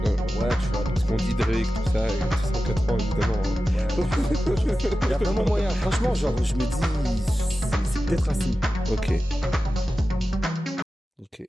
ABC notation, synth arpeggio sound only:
X:1
M:4/4
L:1/16
Q:1/4=133
K:F#phr
V:1 name="Synth arpeggio sound" clef=bass
A, F, z A, F, z D F, z G, F, z A, F, z A, | F, z D F, z G, F, z A, F, A, E, F, F, D F, | F, z D F, z G, F, z A, F, z A, F, z D F, | z G, F, z A, F, z A, F, z D F, z G, F, z |
A, F, z A, F, z D F, z G, F, z A, F, z A, | F, z D F, z G, F, z A, F, z G, E, z C F, |]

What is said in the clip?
euh, Ouais, tu vois, donc Ce qu'on dit Drake, tout ça, et tout ça en 4 ans, évidemment. Hein. ouais, tu vois, genre, il y a vraiment moyen. Franchement, genre je me dis c'est c'est peut-être un signe. Ok. Ok.